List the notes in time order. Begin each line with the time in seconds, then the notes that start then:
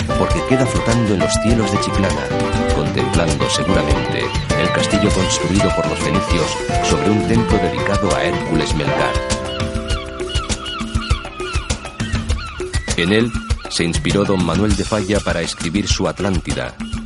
0.08 C2 C4 E4 G4 D5, kick, closed hi-hat, shekere
0.23 cross-stick, low agogo
0.36 C4 E4 G4 C5, closed hi-hat, shekere
0.51 E4 G4 E5, closed hi-hat
0.65 C2 C5, kick, closed hi-hat, muted conga, high conga, shekere
0.79 C5, cross-stick, low agogo
0.92 C4 E4 G4, closed hi-hat, shekere
1.06 G2, closed hi-hat, shekere
1.20 E5, kick, cross-stick, closed hi-hat, muted conga, low agogo, shekere
1.46 G2 C4 E4 G4, closed hi-hat, muted conga, high conga, shekere
1.61 E4 G4 C5, closed hi-hat, shekere
1.75 D5, kick, cross-stick, closed hi-hat, low agogo, shekere
1.89 G2 E4 G4 C5, shekere
2.03 cross-stick, closed hi-hat, high conga, low agogo, shekere
2.17 B4, closed hi-hat, shekere
2.30 G1 B3 D4 G4, kick, closed hi-hat, muted conga, shekere
2.44 G4, cross-stick, low agogo
2.58 B3 D4, muted steel-string acoustic guitar stroke, closed hi-hat
2.71 G4, closed hi-hat
2.75 D4
2.85 G2, kick, closed hi-hat, muted conga, high conga, low conga, shekere
2.99 G4, cross-stick, low agogo
3.13 B3 D4 G4, muted clean electric guitar stroke, closed hi-hat, high conga, shekere
3.26 G1, closed hi-hat, shekere
3.40 C5, kick, cross-stick, closed hi-hat, muted conga, low agogo, shekere
3.54 D5
3.67 D2 B3 D4 G4 C5, closed hi-hat, shekere
3.80 D4 G4, closed hi-hat, shekere
3.95 B4, kick, cross-stick, closed hi-hat, high conga, low agogo, shekere
4.07 G1 D4 G4, kick, shekere
4.22 cross-stick, closed hi-hat, low agogo, shekere
4.36 closed hi-hat, shekere
4.49 A1 C4 E4 A4 D5, kick, closed hi-hat, shekere
4.63 cross-stick, low agogo
4.76 C4 E4 A4 C5, closed hi-hat, shekere
4.90 E4 A4 E5, closed hi-hat
5.04 A1 C5, kick, closed hi-hat, muted conga, high conga, shekere
5.18 C5, cross-stick, low agogo
5.31 C4 E4 A4, closed hi-hat, shekere
5.45 E2, closed hi-hat, shekere
5.59 E5, kick, cross-stick, closed hi-hat, low agogo, shekere
5.85 E2 C4 E4 A4, closed hi-hat, muted conga, high conga, shekere
6.00 E4 A4 C5, closed hi-hat, shekere
6.14 D5, kick, cross-stick, closed hi-hat, low agogo, shekere
6.27 G1 E4 A4 C5, shekere
6.41 cross-stick, closed hi-hat, high conga, low agogo, shekere
6.55 B4, closed hi-hat, shekere
6.68 F1 C4 F4 A4, kick, closed hi-hat, shekere
6.82 A4, cross-stick, low agogo, shekere
6.94 C4 F4 A4, closed hi-hat, shekere
7.08 F4 A4, closed hi-hat, shekere
7.22 F2, kick, closed hi-hat, muted conga, high conga, low conga, shekere
7.37 A4, cross-stick, low agogo, shekere
7.49 C4 F4 A4 B4, closed hi-hat, high conga, shekere
7.64 F1, closed hi-hat, shekere
7.77 C5, kick, cross-stick, closed hi-hat, low agogo, shekere
7.92 D5, shekere
8.04 C2 C4 F4 A4 C5, closed hi-hat, muted conga, shekere
8.18 F4 A4, closed hi-hat, shekere
8.32 B4, kick, cross-stick, closed hi-hat, high conga, low agogo, shekere
8.46 B1 F4 A4, kick, shekere
8.60 cross-stick, closed hi-hat, low agogo, shekere
8.73 closed hi-hat, shekere
8.82 G3
8.87 C2 C4 C5, kick, floor tom, open hi-hat, muted conga, low agogo, shekere
8.92 E4 E5
8.96 G5 C6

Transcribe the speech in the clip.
porque queda flotando en los cielos de Chiclana, contemplando seguramente el castillo construido por los fenicios sobre un templo dedicado a Hércules Melcar. En él se inspiró don Manuel de Falla para escribir su Atlántida,